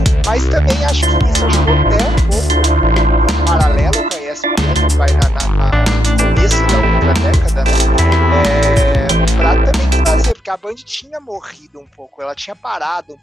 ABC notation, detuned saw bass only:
X:1
M:4/4
L:1/16
Q:"Swing 16ths" 1/4=93
K:Am
V:1 name="Detuned saw bass" clef=bass
D,, C,,2 D,,4 D,,3 D,, A,,,3 D,,2- | D,, A,,,3 D,,4 z4 D,, D,,3 | A,,, G,,,2 A,,,4 A,,,3 A,,, E,,3 A,,,2- | A,,, E,,3 A,,,4 A,,,4 z2 A,,,2 |]